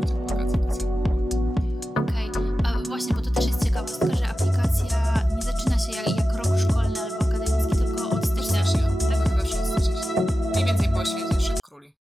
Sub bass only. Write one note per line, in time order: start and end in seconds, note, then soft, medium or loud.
0.28 0.73 F#1 medium
0.80 1.25 F#1 medium
1.31 1.49 A1 medium
1.57 1.66 B1 loud
2.34 2.78 F#1 medium
3.11 3.55 B1 medium
3.62 3.71 F#1 medium
4.39 4.83 F#2 medium
4.90 5.35 C#2 medium
5.41 5.59 E1 medium
5.67 5.76 F#1 loud
6.44 6.89 F#2 medium
7.46 7.64 C#2 medium
7.72 7.81 F#1 loud
8.49 8.94 F#2 medium
9.00 9.45 C#2 medium
9.52 9.69 E1 medium
9.77 9.86 F#1 loud
10.54 10.99 F#2 medium
11.31 11.60 F#1 medium